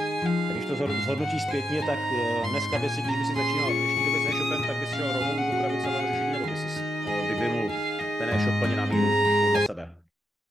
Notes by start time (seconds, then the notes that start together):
Already playing: D#3 G#3 D#4 G#4 G#5
0.22 F3 F5
0.55 F#3
0.86 G#2 F5
1.17 C4 F#5
1.48 C5 G#5
1.80 D#4 A#5
2.42 G#2 C6
2.72 A#2 G#5
3.04 C#4
3.09 A#5
3.36 G#4 C6
3.65 F4 C#6
3.96 G#4
4.28 C#4
4.32 D#6
4.58 A#2
4.63 D#5
4.91 C#4 F5
5.21 G#4
5.38 F#5
5.52 F#4
5.69 D#5
5.83 G#4 F5
6.00 F#5
6.13 C#4
6.33 F5
6.44 D#3
6.48 D#5
6.76 D#4
7.07 G#4
7.38 G#4
7.69 G#4 F5
7.99 D#4 D#5
8.32 G#2
8.64 C4
8.92 G#3 A#5
9.25 C4
9.55 C5 G#5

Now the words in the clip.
A když to zhodnotíš zpětně, tak eh, dneska by si, když by si začínal v dnešní době s e-shopem, tak bys šel rovnou už do krabicového řešení, nebo by si eh, vyvinul ten e-shop plně na míru podle sebe?